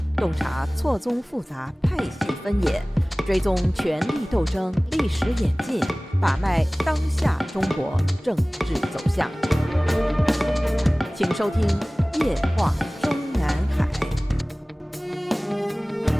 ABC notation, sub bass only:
X:1
M:4/4
L:1/16
Q:"Swing 16ths" 1/4=133
K:Glyd
V:1 name="Sub bass" clef=bass
D,,8 z8 | G,,, z4 z B,,,2 D,,,2 G,,,6 | G,,, z4 z B,,,2 z4 D,,2 B,,,2 | D,, z4 z F,,2 A,,,2 D,,6 |
D,, z4 z F,,2 z4 A,,, z3 | B,,, z4 z E,,2 F,,,2 B,,,6 | B,,, z4 z E,,2 z4 F,,,2 E,,2 | F,,, z4 z B,,,2 C,,2 F,,,6 |]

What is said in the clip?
洞察错综复杂派系分野，追踪权力斗争历史演进，把脉当下中国政治走向。请收听《夜话中南海》。